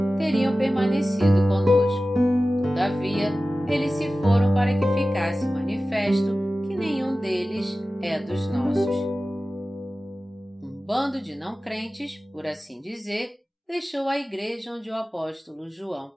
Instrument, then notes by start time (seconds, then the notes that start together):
nylon-string guitar
Already playing: G2 G3 C4
0.33 A3
0.77 G3
1.20 G2
1.67 B4
2.16 B3
2.64 D3
3.13 E3
3.68 D3
4.23 G2
4.82 C5
5.41 C4
6.06 G3
6.78 A3
7.56 G3
8.29 G2
8.52 B3
8.65 D4
8.75 G4
8.87 B4